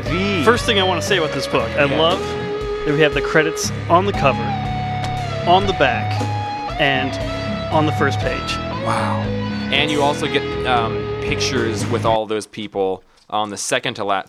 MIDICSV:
0, 0, Header, 1, 6, 480
1, 0, Start_track
1, 0, Key_signature, 4, "minor"
1, 0, Tempo, 1020408
1, 31, Time_signature, 4, 2, 24, 8
1, 5720, End_track
2, 0, Start_track
2, 0, Title_t, "Lead electric guitar"
2, 0, Program_c, 0, 29
2, 31, Note_on_c, 0, 76, 102
2, 261, Note_off_c, 0, 76, 0
2, 263, Note_on_c, 0, 74, 100
2, 505, Note_off_c, 0, 74, 0
2, 507, Note_on_c, 0, 73, 97
2, 969, Note_off_c, 0, 73, 0
2, 988, Note_on_c, 0, 68, 80
2, 1689, Note_off_c, 0, 68, 0
2, 1948, Note_on_c, 0, 80, 111
2, 2184, Note_off_c, 0, 80, 0
2, 2186, Note_on_c, 0, 78, 93
2, 2423, Note_on_c, 0, 76, 101
2, 2434, Note_off_c, 0, 78, 0
2, 2657, Note_on_c, 0, 78, 96
2, 2672, Note_off_c, 0, 76, 0
2, 2901, Note_off_c, 0, 78, 0
2, 2903, Note_on_c, 0, 80, 101
2, 3145, Note_off_c, 0, 80, 0
2, 3147, Note_on_c, 0, 78, 99
2, 3345, Note_off_c, 0, 78, 0
2, 3345, Note_on_c, 0, 76, 99
2, 3394, Note_off_c, 0, 76, 0
2, 3394, Note_on_c, 0, 76, 95
2, 3614, Note_off_c, 0, 76, 0
2, 3627, Note_on_c, 0, 78, 91
2, 3865, Note_on_c, 0, 76, 97
2, 3874, Note_off_c, 0, 78, 0
2, 4102, Note_off_c, 0, 76, 0
2, 4104, Note_on_c, 0, 73, 80
2, 4342, Note_on_c, 0, 71, 83
2, 4352, Note_off_c, 0, 73, 0
2, 4820, Note_off_c, 0, 71, 0
2, 4822, Note_on_c, 0, 68, 76
2, 5526, Note_off_c, 0, 68, 0
2, 5720, End_track
3, 0, Start_track
3, 0, Title_t, "Distorted electric guitar"
3, 0, Program_c, 1, 30
3, 4594, Note_on_c, 1, 47, 85
3, 5064, Note_off_c, 1, 47, 0
3, 5072, Note_on_c, 1, 38, 88
3, 5078, Note_on_c, 1, 45, 102
3, 5078, Note_on_c, 1, 50, 100
3, 5303, Note_off_c, 1, 38, 0
3, 5305, Note_off_c, 1, 45, 0
3, 5306, Note_off_c, 1, 50, 0
3, 5720, End_track
4, 0, Start_track
4, 0, Title_t, "Distorted electric guitar"
4, 0, Program_c, 2, 30
4, 25, Note_on_c, 2, 43, 97
4, 29, Note_on_c, 2, 50, 101
4, 31, Note_on_c, 2, 55, 105
4, 500, Note_off_c, 2, 43, 0
4, 502, Note_off_c, 2, 50, 0
4, 503, Note_off_c, 2, 55, 0
4, 511, Note_on_c, 2, 37, 66
4, 512, Note_on_c, 2, 44, 75
4, 702, Note_off_c, 2, 37, 0
4, 702, Note_off_c, 2, 44, 0
4, 752, Note_on_c, 2, 40, 86
4, 754, Note_on_c, 2, 47, 94
4, 756, Note_on_c, 2, 52, 107
4, 1103, Note_off_c, 2, 40, 0
4, 1104, Note_off_c, 2, 47, 0
4, 1105, Note_off_c, 2, 52, 0
4, 1710, Note_on_c, 2, 37, 68
4, 1712, Note_on_c, 2, 44, 67
4, 1901, Note_off_c, 2, 37, 0
4, 1902, Note_off_c, 2, 44, 0
4, 1946, Note_on_c, 2, 37, 93
4, 1948, Note_on_c, 2, 44, 93
4, 1950, Note_on_c, 2, 49, 91
4, 2539, Note_off_c, 2, 37, 0
4, 2540, Note_off_c, 2, 44, 0
4, 2541, Note_off_c, 2, 49, 0
4, 2553, Note_on_c, 2, 37, 63
4, 2558, Note_on_c, 2, 44, 79
4, 2670, Note_off_c, 2, 37, 0
4, 2672, Note_off_c, 2, 44, 0
4, 2677, Note_on_c, 2, 40, 92
4, 2681, Note_on_c, 2, 47, 107
4, 2785, Note_off_c, 2, 40, 0
4, 2786, Note_off_c, 2, 47, 0
4, 2787, Note_on_c, 2, 37, 60
4, 2788, Note_on_c, 2, 44, 73
4, 2979, Note_off_c, 2, 37, 0
4, 2979, Note_off_c, 2, 44, 0
4, 3266, Note_on_c, 2, 37, 103
4, 3267, Note_on_c, 2, 44, 101
4, 3270, Note_on_c, 2, 49, 91
4, 3499, Note_off_c, 2, 37, 0
4, 3499, Note_off_c, 2, 44, 0
4, 3501, Note_off_c, 2, 49, 0
4, 3508, Note_on_c, 2, 37, 63
4, 3509, Note_on_c, 2, 44, 67
4, 3627, Note_off_c, 2, 37, 0
4, 3628, Note_off_c, 2, 44, 0
4, 3636, Note_on_c, 2, 37, 61
4, 3637, Note_on_c, 2, 44, 72
4, 3746, Note_off_c, 2, 37, 0
4, 3746, Note_off_c, 2, 44, 0
4, 3751, Note_on_c, 2, 37, 60
4, 3752, Note_on_c, 2, 44, 69
4, 3867, Note_off_c, 2, 37, 0
4, 3869, Note_off_c, 2, 44, 0
4, 3869, Note_on_c, 2, 40, 91
4, 3872, Note_on_c, 2, 52, 96
4, 3873, Note_on_c, 2, 47, 107
4, 4101, Note_off_c, 2, 40, 0
4, 4102, Note_off_c, 2, 52, 0
4, 4103, Note_off_c, 2, 47, 0
4, 4107, Note_on_c, 2, 45, 87
4, 4109, Note_on_c, 2, 52, 92
4, 4220, Note_off_c, 2, 45, 0
4, 4220, Note_off_c, 2, 52, 0
4, 4223, Note_on_c, 2, 44, 94
4, 4226, Note_on_c, 2, 51, 88
4, 4227, Note_on_c, 2, 56, 99
4, 4458, Note_off_c, 2, 44, 0
4, 4459, Note_off_c, 2, 51, 0
4, 4460, Note_off_c, 2, 56, 0
4, 4460, Note_on_c, 2, 37, 93
4, 4465, Note_on_c, 2, 44, 105
4, 4572, Note_off_c, 2, 37, 0
4, 4573, Note_off_c, 2, 44, 0
4, 4574, Note_on_c, 2, 40, 94
4, 4574, Note_on_c, 2, 47, 92
4, 4578, Note_on_c, 2, 52, 101
4, 5049, Note_off_c, 2, 40, 0
4, 5051, Note_on_c, 2, 38, 86
4, 5054, Note_off_c, 2, 47, 0
4, 5055, Note_off_c, 2, 52, 0
4, 5056, Note_on_c, 2, 50, 107
4, 5057, Note_on_c, 2, 45, 82
4, 5292, Note_off_c, 2, 38, 0
4, 5295, Note_off_c, 2, 45, 0
4, 5295, Note_off_c, 2, 50, 0
4, 5298, Note_on_c, 2, 43, 93
4, 5301, Note_on_c, 2, 50, 103
4, 5304, Note_on_c, 2, 55, 108
4, 5536, Note_off_c, 2, 43, 0
4, 5537, Note_off_c, 2, 50, 0
4, 5539, Note_off_c, 2, 55, 0
4, 5540, Note_on_c, 2, 44, 82
4, 5544, Note_on_c, 2, 51, 99
4, 5657, Note_off_c, 2, 44, 0
4, 5659, Note_off_c, 2, 51, 0
4, 5664, Note_on_c, 2, 43, 77
4, 5668, Note_on_c, 2, 50, 83
4, 5720, Note_off_c, 2, 43, 0
4, 5720, Note_off_c, 2, 50, 0
4, 5720, End_track
5, 0, Start_track
5, 0, Title_t, "Picked electric bass"
5, 0, Program_c, 3, 34
5, 28, Note_on_c, 3, 31, 92
5, 490, Note_off_c, 3, 31, 0
5, 507, Note_on_c, 3, 25, 72
5, 731, Note_off_c, 3, 25, 0
5, 747, Note_on_c, 3, 28, 97
5, 1089, Note_off_c, 3, 28, 0
5, 1712, Note_on_c, 3, 25, 83
5, 1933, Note_off_c, 3, 25, 0
5, 1947, Note_on_c, 3, 25, 97
5, 2528, Note_off_c, 3, 25, 0
5, 2547, Note_on_c, 3, 25, 84
5, 2659, Note_off_c, 3, 25, 0
5, 2667, Note_on_c, 3, 28, 102
5, 2778, Note_off_c, 3, 28, 0
5, 2784, Note_on_c, 3, 25, 79
5, 3009, Note_off_c, 3, 25, 0
5, 3273, Note_on_c, 3, 25, 92
5, 3493, Note_off_c, 3, 25, 0
5, 3508, Note_on_c, 3, 25, 75
5, 3619, Note_off_c, 3, 25, 0
5, 3629, Note_on_c, 3, 25, 79
5, 3739, Note_off_c, 3, 25, 0
5, 3748, Note_on_c, 3, 25, 83
5, 3859, Note_off_c, 3, 25, 0
5, 3870, Note_on_c, 3, 28, 97
5, 4092, Note_off_c, 3, 28, 0
5, 4110, Note_on_c, 3, 33, 92
5, 4220, Note_off_c, 3, 33, 0
5, 4229, Note_on_c, 3, 32, 91
5, 4451, Note_off_c, 3, 32, 0
5, 4469, Note_on_c, 3, 25, 102
5, 4580, Note_off_c, 3, 25, 0
5, 4591, Note_on_c, 3, 28, 101
5, 5050, Note_off_c, 3, 28, 0
5, 5066, Note_on_c, 3, 26, 87
5, 5290, Note_off_c, 3, 26, 0
5, 5304, Note_on_c, 3, 31, 89
5, 5529, Note_off_c, 3, 31, 0
5, 5546, Note_on_c, 3, 32, 87
5, 5658, Note_off_c, 3, 32, 0
5, 5663, Note_on_c, 3, 31, 88
5, 5720, Note_off_c, 3, 31, 0
5, 5720, End_track
6, 0, Start_track
6, 0, Title_t, "Drums"
6, 28, Note_on_c, 9, 36, 106
6, 29, Note_on_c, 9, 49, 69
6, 75, Note_off_c, 9, 36, 0
6, 76, Note_off_c, 9, 49, 0
6, 268, Note_on_c, 9, 36, 98
6, 269, Note_on_c, 9, 49, 59
6, 315, Note_off_c, 9, 36, 0
6, 316, Note_off_c, 9, 49, 0
6, 511, Note_on_c, 9, 49, 88
6, 558, Note_off_c, 9, 49, 0
6, 749, Note_on_c, 9, 49, 66
6, 796, Note_off_c, 9, 49, 0
6, 987, Note_on_c, 9, 49, 82
6, 993, Note_on_c, 9, 38, 116
6, 1034, Note_off_c, 9, 49, 0
6, 1040, Note_off_c, 9, 38, 0
6, 1227, Note_on_c, 9, 36, 82
6, 1227, Note_on_c, 9, 49, 64
6, 1274, Note_off_c, 9, 36, 0
6, 1274, Note_off_c, 9, 49, 0
6, 1355, Note_on_c, 9, 38, 32
6, 1402, Note_off_c, 9, 38, 0
6, 1468, Note_on_c, 9, 36, 94
6, 1470, Note_on_c, 9, 49, 82
6, 1515, Note_off_c, 9, 36, 0
6, 1517, Note_off_c, 9, 49, 0
6, 1709, Note_on_c, 9, 49, 60
6, 1756, Note_off_c, 9, 49, 0
6, 1946, Note_on_c, 9, 49, 74
6, 1948, Note_on_c, 9, 36, 104
6, 1993, Note_off_c, 9, 49, 0
6, 1995, Note_off_c, 9, 36, 0
6, 2189, Note_on_c, 9, 36, 92
6, 2189, Note_on_c, 9, 49, 64
6, 2236, Note_off_c, 9, 36, 0
6, 2236, Note_off_c, 9, 49, 0
6, 2431, Note_on_c, 9, 49, 87
6, 2478, Note_off_c, 9, 49, 0
6, 2672, Note_on_c, 9, 49, 57
6, 2719, Note_off_c, 9, 49, 0
6, 2912, Note_on_c, 9, 49, 68
6, 2918, Note_on_c, 9, 38, 119
6, 2959, Note_off_c, 9, 49, 0
6, 2965, Note_off_c, 9, 38, 0
6, 3150, Note_on_c, 9, 36, 80
6, 3154, Note_on_c, 9, 49, 58
6, 3197, Note_off_c, 9, 36, 0
6, 3201, Note_off_c, 9, 49, 0
6, 3389, Note_on_c, 9, 36, 88
6, 3392, Note_on_c, 9, 49, 80
6, 3436, Note_off_c, 9, 36, 0
6, 3439, Note_off_c, 9, 49, 0
6, 3632, Note_on_c, 9, 49, 54
6, 3679, Note_off_c, 9, 49, 0
6, 3869, Note_on_c, 9, 36, 109
6, 3878, Note_on_c, 9, 38, 58
6, 3916, Note_off_c, 9, 36, 0
6, 3926, Note_off_c, 9, 38, 0
6, 3989, Note_on_c, 9, 36, 55
6, 4036, Note_off_c, 9, 36, 0
6, 4231, Note_on_c, 9, 48, 59
6, 4278, Note_off_c, 9, 48, 0
6, 4348, Note_on_c, 9, 36, 78
6, 4395, Note_off_c, 9, 36, 0
6, 4589, Note_on_c, 9, 47, 83
6, 4636, Note_off_c, 9, 47, 0
6, 4713, Note_on_c, 9, 38, 69
6, 4760, Note_off_c, 9, 38, 0
6, 4948, Note_on_c, 9, 45, 77
6, 4995, Note_off_c, 9, 45, 0
6, 5066, Note_on_c, 9, 45, 93
6, 5113, Note_off_c, 9, 45, 0
6, 5304, Note_on_c, 9, 36, 99
6, 5351, Note_off_c, 9, 36, 0
6, 5436, Note_on_c, 9, 38, 84
6, 5483, Note_off_c, 9, 38, 0
6, 5554, Note_on_c, 9, 38, 94
6, 5601, Note_off_c, 9, 38, 0
6, 5671, Note_on_c, 9, 43, 90
6, 5718, Note_off_c, 9, 43, 0
6, 5720, End_track
0, 0, End_of_file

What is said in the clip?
V. First thing I want to say about this book, I Yeah. love that we have the credits on the cover, on the back, and on the first page. Wow. And you also get um, pictures with all those people on the second to last,